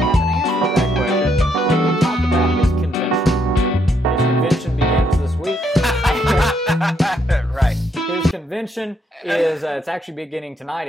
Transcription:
0.00 0.14 A3 medium
0.00 0.14 C4 medium
0.00 0.14 D#4 medium
0.00 0.14 F#4 medium
0.00 0.16 B5 loud
0.14 0.37 E2 loud
0.14 0.31 A5 loud
0.14 kick loud
0.14 closed hi-hat medium
0.34 0.48 A5 loud
0.44 0.65 G3 medium
0.44 0.65 B3 medium
0.44 0.65 D4 medium
0.44 0.64 F#4 medium
0.44 closed hi-hat medium
0.48 0.63 B5 loud
0.61 1.18 G3 loud
0.61 1.18 B3 medium
0.61 1.18 D4 medium
0.61 1.18 F#4 loud
0.61 0.77 G5 medium
0.61 snare soft
0.76 1.00 B1 loud
0.76 0.96 E5 loud
0.76 snare loud
0.76 closed hi-hat medium
0.76 tambourine loud
0.96 1.08 G5 loud
1.07 1.28 G3 medium
1.07 1.27 B3 medium
1.07 1.27 D4 medium
1.07 1.27 F#4 medium
1.07 closed hi-hat medium
1.11 1.27 D5 loud
1.25 1.48 D2 medium
1.25 1.40 B4 loud
1.38 1.56 D5 loud
1.38 kick medium
1.38 closed hi-hat medium
1.54 2.01 G3 medium
1.54 2.01 B3 medium
1.54 2.01 D4 medium
1.54 2.01 F#4 loud
1.54 1.72 B4 loud
1.69 1.93 E3 loud
1.69 1.90 G3 medium
1.69 1.90 B3 medium
1.69 1.89 D4 medium
1.69 1.89 F#4 medium
1.69 1.87 A4 loud
1.69 closed hi-hat medium
1.89 2.02 A4 loud
2.01 2.63 B3 loud
2.01 snare loud
2.01 closed hi-hat loud
2.01 tambourine loud
2.18 2.52 E2 loud
2.31 2.80 G3 medium
2.31 2.52 G3 medium
2.31 2.81 B3 medium
2.31 2.52 B3 medium
2.31 2.80 D4 medium
2.31 2.52 D4 medium
2.31 2.51 F#4 medium
2.31 2.81 F#4 medium
2.31 closed hi-hat medium
2.63 2.87 E2 loud
2.63 kick loud
2.63 closed hi-hat medium
2.93 3.14 G3 medium
2.93 3.14 B3 medium
2.93 3.14 D4 medium
2.93 3.14 F#4 medium
2.93 closed hi-hat medium
3.11 3.68 G3 loud
3.11 3.68 B3 loud
3.11 3.68 D4 loud
3.11 3.68 F#4 loud
3.11 snare soft
3.25 3.49 B1 loud
3.25 snare loud
3.25 closed hi-hat medium
3.25 tambourine loud
3.56 3.77 G3 medium
3.56 3.77 B3 medium
3.56 3.76 D4 medium
3.56 3.76 F#4 medium
3.56 kick medium
3.56 closed hi-hat medium
3.74 3.85 F#2 medium
3.88 4.11 B1 loud
3.88 kick medium
3.88 closed hi-hat medium
4.05 4.51 A3 loud
4.05 4.51 C4 medium
4.05 4.51 D#4 loud
4.05 4.51 F#4 loud
4.18 4.43 B2 loud
4.18 4.39 D#3 medium
4.18 4.39 A3 medium
4.18 4.39 C4 medium
4.18 4.38 F#4 medium
4.18 closed hi-hat medium
4.50 snare loud
4.50 closed hi-hat medium
4.50 tambourine loud
4.67 5.01 B1 loud
4.81 5.02 D#3 medium
4.81 5.13 A3 loud
4.81 5.02 A3 medium
4.81 5.13 C4 loud
4.81 5.01 C4 medium
4.81 5.13 D#4 loud
4.81 5.01 F#4 medium
4.81 5.13 F#4 loud
4.81 high tom medium
4.98 kick loud
5.13 5.36 E2 loud
5.13 kick loud
5.13 closed hi-hat medium
5.44 5.62 E5 medium
5.44 closed hi-hat medium
5.63 5.78 D5 medium
5.75 5.99 B1 medium
5.75 5.95 B4 medium
5.75 snare loud
5.75 closed hi-hat medium
5.75 tambourine loud
5.95 6.07 A#4 medium
6.06 6.38 A4 medium
6.06 kick medium
6.06 closed hi-hat medium
6.24 6.47 D2 medium
6.37 6.69 B4 medium
6.37 kick medium
6.37 closed hi-hat medium
6.68 6.92 E3 medium
6.68 closed hi-hat medium
6.99 snare loud
6.99 closed hi-hat medium
6.99 tambourine loud
7.17 7.51 B1 loud
7.30 kick medium
7.30 closed hi-hat medium
7.62 7.86 A1 loud
7.62 kick loud
7.62 closed hi-hat medium
7.93 8.25 E4 medium
7.93 snare soft
7.93 closed hi-hat medium
8.24 8.31 E2 loud
8.24 snare loud
8.24 closed hi-hat medium
8.24 tambourine loud

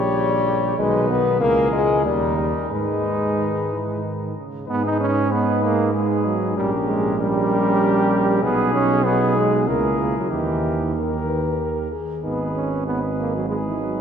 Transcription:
0.00 0.78 A#1 medium
0.00 0.76 C#3 medium
0.00 0.78 G3 loud
0.00 0.77 G4 medium
0.00 0.76 C#5 medium
0.78 1.42 B1 medium
0.78 1.43 D#3 medium
0.78 1.09 G#3 medium
0.78 1.37 D#4 medium
0.78 1.37 B4 medium
1.10 1.40 B3 medium
1.41 2.07 C#2 medium
1.41 2.07 E3 medium
1.41 1.72 A#3 loud
1.41 2.03 G#4 medium
1.41 2.03 A#4 medium
1.72 2.04 G#3 medium
2.05 2.54 D#2 medium
2.05 2.71 D#3 medium
2.05 2.37 G3 medium
2.05 2.69 D#4 medium
2.05 2.72 A#4 medium
2.38 2.70 G3 medium
2.70 4.32 G#2 medium
2.70 3.29 D#3 medium
2.70 4.00 G#3 medium
2.70 4.33 D#4 medium
2.70 4.36 B4 medium
3.38 3.72 D#3 medium
3.71 4.05 E3 medium
4.04 4.36 D#3 medium
4.37 4.67 C#3 medium
4.67 6.53 G#2 medium
4.67 4.83 B3 loud
4.67 5.27 D#4 medium
4.67 5.28 G#4 medium
4.67 5.27 B4 medium
4.85 5.00 D#4 medium
5.00 5.33 C#4 loud
5.31 5.64 B3 medium
5.31 5.93 D#4 medium
5.31 5.93 G#4 medium
5.31 5.92 B4 medium
5.63 5.93 A#3 medium
5.93 6.27 G#3 medium
5.93 6.58 D#4 medium
5.93 6.59 G#4 medium
5.93 6.58 B4 medium
6.25 6.56 F#3 medium
6.56 8.39 A#1 medium
6.56 6.71 G3 medium
6.56 7.18 C#4 medium
6.56 7.18 G4 medium
6.56 7.18 A#4 medium
6.88 7.21 G#3 medium
7.19 8.44 G3 medium
7.19 8.40 C#4 medium
7.19 8.40 G4 medium
7.19 8.44 A#4 medium
8.42 9.69 B1 medium
8.42 8.73 B3 loud
8.42 9.04 D#4 medium
8.42 9.05 G#4 medium
8.42 9.04 G#4 medium
8.74 9.06 C#4 loud
9.05 9.38 B3 loud
9.05 9.70 D#4 medium
9.05 9.69 G#4 medium
9.05 9.67 G#4 medium
9.36 9.67 G#3 medium
9.67 10.15 C#2 medium
9.67 9.99 A#3 medium
9.67 10.33 E4 medium
9.67 10.32 G#4 medium
9.67 10.30 A#4 medium
10.00 10.15 A#3 medium
10.17 10.30 F#3 medium
10.31 11.89 D#2 medium
10.31 10.97 E3 medium
10.31 10.95 D#4 medium
10.31 10.94 G4 medium
10.31 10.79 A#4 medium
10.94 11.60 D#3 medium
10.94 11.89 G4 medium
10.94 11.90 A#4 medium
10.94 11.28 A#4 medium
11.27 11.59 B4 medium
11.60 11.91 A#4 medium
11.91 12.23 G#4 medium
12.23 14.00 G#1 medium
12.23 12.53 B3 medium
12.23 12.69 D#4 medium
12.23 12.82 G#4 medium
12.23 12.82 B4 medium
12.55 12.86 C#4 medium
12.86 13.01 B3 medium
12.86 13.47 D#4 medium
12.86 13.47 G#4 soft
12.86 13.47 B4 medium
13.18 13.33 A#3 medium
13.35 13.49 F#3 medium
13.48 13.56 G#3 medium
13.48 14.00 D#4 medium
13.48 14.00 G#4 soft
13.48 14.00 B4 medium
13.66 13.81 E3 medium
13.80 14.00 F#3 medium

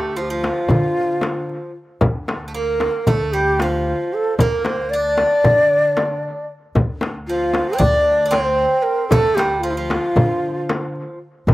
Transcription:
0.00 0.48 D2 medium
0.00 0.18 A3 medium
0.00 0.18 G4 medium
0.16 0.29 F3 medium
0.16 0.23 F4 medium
0.21 0.31 G4 medium
0.30 1.71 F3 medium
0.30 1.74 F4 medium
0.44 darbuka tek medium
0.44 frame drum medium
0.69 1.54 D3 medium
0.69 frame drum medium
0.69 darbuka dum medium
0.97 darbuka ka soft
1.21 darbuka tek medium
1.21 frame drum medium
1.49 darbuka ka soft
2.01 2.86 D2 medium
2.01 frame drum medium
2.01 darbuka dum medium
2.28 darbuka tek medium
2.28 frame drum medium
2.48 2.54 A3 soft
2.54 3.07 A#3 medium
2.54 3.09 A#4 medium
2.80 darbuka tek medium
2.80 frame drum medium
3.07 3.92 D2 medium
3.07 3.34 A3 medium
3.07 3.34 A4 medium
3.07 darbuka dum medium
3.07 frame drum medium
3.32 3.60 G3 medium
3.32 3.62 G4 medium
3.32 darbuka ka soft
3.59 4.42 F3 medium
3.59 4.15 F4 medium
3.59 darbuka tek medium
3.59 frame drum medium
3.87 darbuka ka soft
4.13 4.37 A4 medium
4.38 5.23 D2 medium
4.38 4.93 A#3 medium
4.38 4.66 A#4 medium
4.38 frame drum medium
4.38 darbuka dum medium
4.65 4.91 C5 medium
4.65 darbuka tek medium
4.65 frame drum medium
4.90 6.46 D4 medium
4.90 6.48 D5 medium
5.18 darbuka tek medium
5.18 frame drum medium
5.44 6.28 D3 medium
5.44 frame drum medium
5.44 darbuka dum medium
5.72 darbuka ka soft
5.97 darbuka tek medium
5.97 frame drum medium
6.23 darbuka ka soft
6.75 7.59 D2 medium
6.75 frame drum medium
6.75 darbuka dum medium
7.01 darbuka tek medium
7.01 frame drum medium
7.27 7.75 F3 medium
7.27 7.79 F4 medium
7.54 darbuka tek medium
7.54 frame drum medium
7.73 7.80 C4 medium
7.78 8.64 D2 medium
7.78 8.24 D4 medium
7.78 8.30 D5 medium
7.78 frame drum medium
7.78 darbuka dum medium
8.08 darbuka ka soft
8.26 8.33 D4 medium
8.26 8.84 C5 medium
8.31 9.11 C4 medium
8.31 darbuka tek medium
8.31 frame drum medium
8.61 darbuka ka soft
8.82 9.07 A#4 medium
9.08 9.96 D2 medium
9.08 9.39 A3 medium
9.08 9.36 A4 medium
9.08 frame drum medium
9.08 darbuka dum medium
9.35 9.63 G3 medium
9.35 9.61 G4 medium
9.35 frame drum medium
9.39 darbuka tek medium
9.60 9.76 F3 medium
9.60 9.72 F4 medium
9.70 9.76 E4 medium
9.70 11.20 F4 medium
9.77 11.18 F3 medium
9.90 darbuka tek medium
9.90 frame drum medium
10.16 11.01 D3 medium
10.16 frame drum medium
10.16 darbuka dum medium
10.44 darbuka ka soft
10.69 darbuka tek medium
10.69 frame drum medium
10.95 darbuka ka soft
11.47 11.53 D2 medium
11.47 frame drum medium
11.47 darbuka dum medium

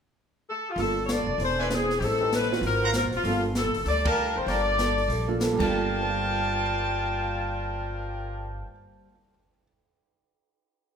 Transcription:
0.49 0.66 A4 medium
0.69 0.79 F4 medium
0.76 1.23 G1 medium
0.76 0.98 G3 soft
0.76 0.95 A#3 medium
0.76 0.98 A#3 soft
0.76 0.95 D4 medium
0.76 0.95 F4 soft
0.76 0.99 F4 medium
0.76 0.99 A4 medium
0.76 0.96 A4 medium
0.76 open hi-hat soft
0.80 1.03 A4 medium
1.06 1.29 G3 medium
1.06 1.29 A#3 medium
1.06 1.29 F4 medium
1.06 1.29 A4 medium
1.06 1.10 C#5 medium
1.06 snare medium
1.06 closed hi-hat soft
1.12 1.41 D5 loud
1.26 1.37 F1 medium
1.38 1.97 E1 medium
1.38 1.60 E3 soft
1.38 1.60 C4 medium
1.38 1.60 D4 soft
1.38 1.61 G#4 soft
1.38 1.59 C5 loud
1.38 open hi-hat soft
1.59 1.72 B4 medium
1.59 1.67 C5 medium
1.59 1.66 D5 medium
1.59 1.67 E5 medium
1.59 1.67 G#5 medium
1.70 1.91 E3 medium
1.70 1.87 C4 soft
1.70 1.91 C4 medium
1.70 1.87 D4 soft
1.70 1.91 D4 medium
1.70 1.88 G#4 medium
1.70 1.91 G#4 medium
1.70 1.97 G#4 medium
1.70 1.88 C5 medium
1.70 snare medium
1.70 closed hi-hat soft
1.90 snare soft
1.98 2.59 A1 medium
1.98 2.21 A2 soft
1.98 2.22 G3 soft
1.98 2.22 C4 medium
1.98 2.02 G4 medium
1.98 open hi-hat soft
2.03 2.22 D#4 medium
2.03 2.33 A4 loud
2.20 2.31 C4 medium
2.20 2.31 D#4 soft
2.20 2.31 G4 medium
2.20 2.31 B4 medium
2.33 2.53 A2 medium
2.33 2.53 G3 medium
2.33 2.53 C4 medium
2.33 2.53 D#4 medium
2.33 2.64 B4 loud
2.33 snare medium
2.33 closed hi-hat soft
2.43 snare soft
2.52 2.92 C4 medium
2.52 2.91 F4 medium
2.52 2.92 F#4 medium
2.52 2.92 C5 medium
2.52 snare soft
2.61 3.00 G#1 medium
2.61 2.83 G#2 soft
2.61 2.84 F#3 soft
2.61 2.84 C4 medium
2.61 2.84 F4 medium
2.61 2.93 A#4 medium
2.61 open hi-hat soft
2.82 2.90 C5 medium
2.82 2.90 F5 medium
2.82 2.90 F#5 medium
2.82 2.90 A#5 loud
2.94 3.14 G#2 soft
2.94 3.14 F#3 medium
2.94 3.15 C4 medium
2.94 3.15 F4 medium
2.94 3.04 A#4 medium
2.94 snare medium
2.94 closed hi-hat medium
3.03 3.13 A#1 medium
3.13 3.23 F#1 medium
3.13 3.43 F4 medium
3.13 open hi-hat soft
3.24 3.62 G1 medium
3.24 3.45 G3 soft
3.24 3.42 A#3 medium
3.24 3.45 A#3 medium
3.24 3.42 D4 soft
3.24 3.46 F4 soft
3.24 3.42 F4 soft
3.24 3.43 A4 medium
3.24 3.46 A4 medium
3.24 open hi-hat soft
3.55 3.76 G3 medium
3.55 3.76 A#3 medium
3.55 3.76 F4 medium
3.55 3.76 A4 medium
3.55 3.85 A4 medium
3.55 snare medium
3.55 closed hi-hat soft
3.64 3.75 A1 medium
3.74 3.85 F#1 medium
3.74 open hi-hat soft
3.85 4.32 D2 medium
3.85 4.06 G3 soft
3.85 4.07 A#3 soft
3.85 4.07 F4 medium
3.85 4.07 A4 soft
3.85 4.05 D5 loud
3.85 open hi-hat soft
4.05 4.45 A#4 medium
4.05 4.35 A#4 medium
4.05 4.45 F5 medium
4.05 4.45 G5 medium
4.05 4.45 A5 loud
4.05 kick medium
4.05 ride medium
4.16 4.37 G3 medium
4.16 4.37 A#3 medium
4.16 4.37 F4 medium
4.16 4.38 A4 medium
4.36 4.46 F#1 medium
4.36 4.48 C5 medium
4.46 5.06 G1 medium
4.46 4.68 G3 soft
4.46 4.68 A#3 medium
4.46 4.69 F4 medium
4.46 4.69 A4 medium
4.46 4.61 A#4 medium
4.46 5.41 D5 loud
4.46 4.61 F5 medium
4.46 4.61 G5 medium
4.46 4.61 A5 medium
4.46 open hi-hat soft
4.78 4.99 G3 medium
4.78 4.99 A#3 medium
4.78 4.99 F4 medium
4.78 4.99 A4 medium
4.78 snare medium
4.78 closed hi-hat soft
4.98 open hi-hat soft
5.08 5.56 A#1 medium
5.08 5.30 G3 medium
5.08 5.30 A#3 soft
5.08 5.31 F4 medium
5.08 5.31 A4 medium
5.08 open hi-hat soft
5.28 5.58 A#3 medium
5.28 5.59 D4 medium
5.28 5.59 F4 medium
5.28 5.60 A4 medium
5.40 5.56 G3 medium
5.40 5.59 A#3 medium
5.40 5.60 F4 medium
5.40 5.60 A4 medium
5.40 snare medium
5.40 closed hi-hat medium
5.53 8.59 G2 medium
5.53 8.62 G3 medium
5.57 8.62 G1 medium
5.57 9.07 G3 medium
5.57 8.66 A#3 medium
5.57 9.10 A#3 medium
5.57 8.66 F5 medium
5.57 8.66 G5 medium
5.57 8.64 G5 medium
5.57 8.65 A5 loud
5.57 kick medium
5.57 crash medium
5.61 8.64 F4 medium
5.61 9.12 F4 medium
5.61 8.68 F4 medium
5.61 8.64 A#4 medium
5.61 8.64 D5 medium
5.66 8.72 A#4 medium
6.02 9.04 C5 soft
6.09 9.12 F5 soft
6.17 9.20 A5 soft
6.27 9.29 C6 soft
6.36 9.39 F6 soft
6.48 9.50 A6 soft
6.59 9.61 C7 soft

